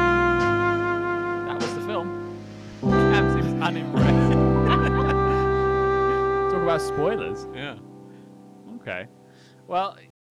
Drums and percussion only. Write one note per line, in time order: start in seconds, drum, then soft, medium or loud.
0.39 brush sweep soft
0.39 snare soft
1.60 brush sweep soft
1.60 snare soft
1.60 hi-hat pedal soft
2.88 kick soft
2.88 ride soft
3.99 kick soft
3.99 ride soft